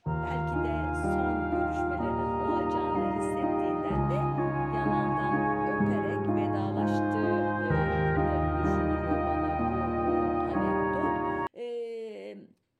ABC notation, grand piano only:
X:1
M:4/4
L:1/8
Q:1/4=63
K:Ebmix
V:1 name="Grand piano"
E,, [EF] [G,EF] [EF] B,, [EF] [G,EF] [EF] | D,, [EF] [A,EF] [EF] A,, [EF] [A,EF] [EF] | E,, [EF] [G,EF] [EF] B,, [EF] [G,EF] [EF] |]